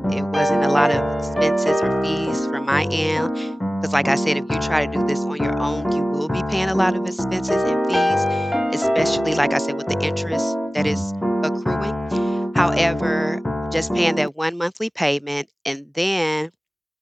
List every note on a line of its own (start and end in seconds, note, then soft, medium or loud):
0.04 0.42 G2 medium
0.04 0.43 G3 medium
0.34 0.78 A#4 medium
0.34 0.78 D5 medium
0.34 0.80 G5 medium
0.49 0.80 G3 medium
0.49 0.80 A#3 soft
0.49 0.80 F4 medium
0.78 1.64 A#4 medium
0.78 1.35 D5 medium
0.78 1.19 F5 medium
0.93 1.32 D2 medium
1.36 1.69 G3 soft
1.36 1.69 A#3 soft
1.36 1.69 F4 medium
1.36 1.68 D5 medium
1.66 2.53 G4 medium
1.66 2.53 A#4 medium
1.66 2.22 D#5 medium
1.82 2.21 C2 medium
2.27 2.58 A#3 medium
2.27 2.58 C4 soft
2.27 2.59 D#4 medium
2.71 3.10 G1 medium
3.16 3.48 A#3 soft
3.16 3.48 C4 soft
3.16 3.48 D#4 medium
3.60 3.99 G2 medium
4.03 4.36 G3 soft
4.03 4.36 A#3 soft
4.03 4.37 F4 medium
4.49 4.88 D2 medium
4.95 5.26 G3 soft
4.95 5.27 A#3 soft
4.95 5.27 F4 medium
5.39 5.78 D2 medium
5.39 5.78 D3 medium
5.85 6.16 G3 soft
5.85 6.16 A#3 soft
5.85 6.16 F4 medium
6.29 6.68 D2 medium
6.74 7.05 G3 soft
6.74 7.06 A#3 soft
6.74 7.06 F4 medium
7.19 7.57 C2 medium
7.48 8.35 G4 medium
7.48 7.93 A#4 medium
7.48 7.93 D#5 medium
7.64 7.95 A#3 soft
7.64 7.95 C4 soft
7.64 7.95 D#4 medium
7.93 8.79 A#4 medium
7.93 8.79 D#5 medium
7.93 8.54 G5 loud
8.09 8.47 G1 medium
8.52 8.84 A#3 soft
8.52 8.85 C4 soft
8.52 8.85 D#4 medium
8.52 8.83 F5 medium
8.82 10.58 G4 medium
8.82 10.58 A#4 medium
8.82 10.57 E5 medium
8.98 9.36 C#2 medium
9.42 9.73 A#3 soft
9.42 9.74 C#4 soft
9.42 9.74 E4 medium
9.87 10.26 G1 medium
10.31 10.63 A#3 medium
10.31 10.63 C#4 soft
10.31 10.63 E4 medium
10.77 11.15 G2 medium
11.21 11.53 G3 medium
11.21 11.53 A#3 soft
11.21 11.53 F4 medium
11.65 12.04 D2 medium
12.11 12.42 G3 medium
12.11 12.42 A#3 soft
12.11 12.43 F4 medium
12.55 12.94 D2 medium
12.55 12.94 D3 medium
13.00 13.32 G3 medium
13.00 13.32 A#3 soft
13.00 13.32 F4 medium
13.45 13.83 D2 medium
13.90 14.21 G3 soft
13.90 14.21 A#3 soft
13.90 14.21 F4 medium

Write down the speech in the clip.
It wasn't a lot of expenses or fees from my end, 'cause like I said, if you try to do this on your own, you will be paying a lot of expenses and fees, especially, like I said, with the interest that Mhm. accruing. However, just paying that 1 monthly payment, and then